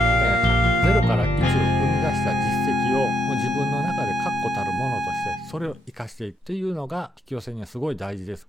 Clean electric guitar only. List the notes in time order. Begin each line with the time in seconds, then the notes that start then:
Already playing: A#2 F3 A#3 G4
0.05 D4
0.25 A#3
0.45 G4
0.64 F3
0.84 D4
1.03 A#3
1.23 D4
1.41 F2 C3 F3 G#3
1.45 C4 G#4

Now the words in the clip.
みたいな感じ。0から1を生み出した実績をもう自分の中で確固たるものとして、それを活かしていくっていうのが引き寄せにはすごい大事です。